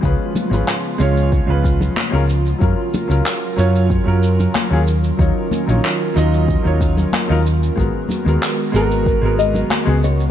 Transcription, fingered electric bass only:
X:1
M:4/4
L:1/16
Q:1/4=93
K:G#dor
V:1 name="Fingered electric bass" clef=bass
C,, z2 G,,, z2 C,,2 z C,,2 z2 C,,2 z | F,, z2 C,, z2 F,,2 z F,,2 z2 D,,2 z | D,, z2 A,,, z2 D,,2 z D,,2 z2 D,,2 z | G,,, z2 D,, z2 G,,,2 z G,,,2 z2 C,,2 z |]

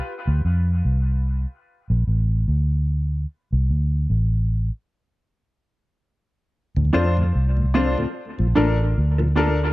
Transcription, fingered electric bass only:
X:1
M:4/4
L:1/16
Q:"Swing 16ths" 1/4=74
K:Dm
V:1 name="Fingered electric bass" clef=bass
z D,, F,,2 C,,3 z2 B,,, A,,,2 D,,4 | z C,, D,,2 A,,,3 z8 z | z D,, F,,2 C,,3 z2 B,,, A,,,2 D,,4 |]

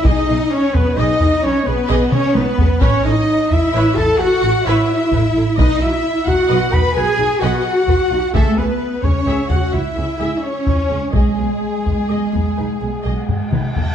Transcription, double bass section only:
X:1
M:12/8
L:1/8
Q:3/8=87
K:G#phr
V:1 name="Double bass section" clef=bass
B,,, B,,, z B,,, B,,, B,,, B,,, B,,, B,,, z B,,, B,,, | A,,, A,,, z A,,, A,,, A,,, A,,, A,,, A,,, z A,,, A,,, | B,,, B,,, z B,,, B,,, B,,, B,,, B,,, B,,, z B,,, B,,, | C,, C,, z C,, C,, C,, C,, C,, C,, z C,, C,, |
B,,, B,,, z B,,, B,,, B,,, B,,, B,,, B,,, z B,,, B,,, |]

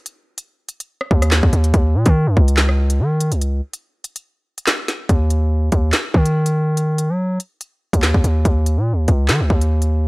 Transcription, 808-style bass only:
X:1
M:4/4
L:1/16
Q:1/4=143
K:Ebm
V:1 name="808-style bass" clef=bass
z8 z2 E,,3 E,, E,,2 | E,,2 B,, E,2 G,, D,,6 E,3 D,,- | D,,2 z12 z2 | E,,6 E,,2 z2 E,6- |
E,3 G,3 z4 z E,,2 E,, E,,2 | E,,3 B,,3/2 E,,3/2 D,,2 E, D,, E,,6 |]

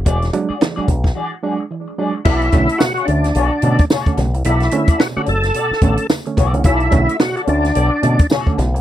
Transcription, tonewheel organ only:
X:1
M:4/4
L:1/16
Q:"Swing 16ths" 1/4=109
K:Bdor
V:1 name="Tonewheel organ"
z16 | E4 F F D6 z4 | E4 F F A6 z4 | E4 F F D6 z4 |]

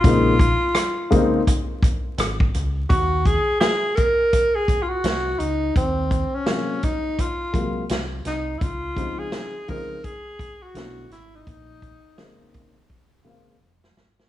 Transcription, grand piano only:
X:1
M:4/4
L:1/8
Q:"Swing 16ths" 1/4=84
K:Bbm
V:1 name="Grand piano"
[D,A,B,CE] z2 [D,A,B,CE] z4 | z8 | z2 [C,G,A,B,F] z2 [C,G,A,B,F] z2 | z [D,F,A,CE] z [D,F,A,CE] z2 [=D,=A,=B,^C=E] z |
z2 [D,A,B,CE] z2 [D,A,B,CF] z2 |]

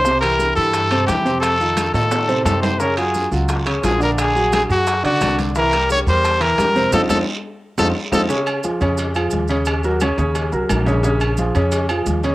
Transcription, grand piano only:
X:1
M:4/4
L:1/8
Q:1/4=175
K:Bbm
V:1 name="Grand piano"
[C,Cc] [=E,=E=G]2 [E,EG]2 [C,Cc] [E,EG] [C,Cc]- | [C,Cc] [E,EF]2 [E,EF]2 [C,Cc] [C,Cc]2 | [D,Dd] [G,FG]2 [G,FG]2 [D,Dd] [F,FG] [=D,=D=d]- | [=D,=D=d] [^F,^FA]2 [F,FA]2 [D,Dd] [D,Dd]2 |
[=E,=E=e] [=G,=GB]2 [G,GB]2 [E,Ee] [G,GB] [C,Cc] | [CEF] [CEF] z3 [CEF] z [CEF] | [D,Dd]2 [F,FA] [D,Dd]2 [F,FA]2 [D,Dd]- | [D,Dd] [G,GB] [D,Dd] [D,Dd]2 [G,GB]2 [D,Dd] |
[D,Dd]2 [F,FA] [D,Dd]2 [F,FA]2 [D,Dd] |]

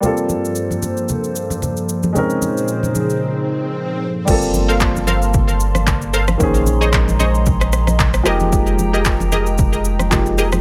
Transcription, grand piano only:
X:1
M:4/4
L:1/8
Q:"Swing 16ths" 1/4=113
K:Bblyd
V:1 name="Grand piano"
[G,B,CFA]8 | [_A,C_D_EB]6- [A,CDEB] z | [G,A,B,CFA]8 | [_E,B,_D_Ac]6- [E,B,DAc] [F,_A,B,_EG]- |
[F,_A,B,_EG]6 [F,A,B,EG]2 |]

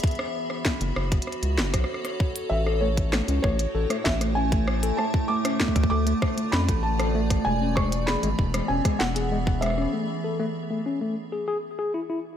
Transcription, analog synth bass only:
X:1
M:4/4
L:1/16
Q:1/4=97
K:A
V:1 name="Analog synth bass" clef=bass
z4 z F,,, F,,, z2 C,, F,,, B,,, z4 | A,,,4- A,,, C,, A,,, z A,,, z A,,,6 | z4 z D,, D,, z3 =F,, A,,,4- A,,, | E,,,4- E,,, G,,, E,,, z E,,, z E,,,6 |
z16 |]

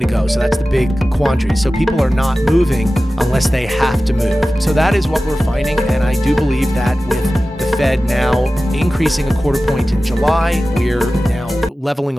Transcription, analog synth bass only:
X:1
M:4/4
L:1/16
Q:"Swing 16ths" 1/4=123
K:Am
V:1 name="Analog synth bass" clef=bass
A,,,8- A,,,2 D,, A,,,3 G,,, z | A,,,8 z2 A,,,6 | A,,,8 z2 E,,,6 | A,,,8 z2 A,,,6 |
A,,,8 z2 E,,, E,,,3 G,,,2 | A,,,8 z2 A,,,6 |]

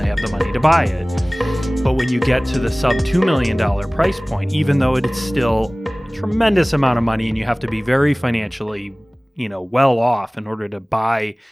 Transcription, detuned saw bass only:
X:1
M:4/4
L:1/8
Q:"Swing 16ths" 1/4=132
K:Gm
V:1 name="Detuned saw bass" clef=bass
F,,,3 F,,2 z A,,,2 | z2 C,, G,,,2 z2 F,, | G,,,3 G,,2 z B,,,2- | B,,, z D,,, G,, C,, D,,, G,,,2 |
F,,,3 F,,2 z A,,,2 | z2 C,, G,,, F,, G,,, C,,2 |]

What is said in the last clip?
they have the money to buy it. But when you get to the sub $2 million price point, even though it's still a tremendous amount of money and you have to be very financially you know well off in order to buy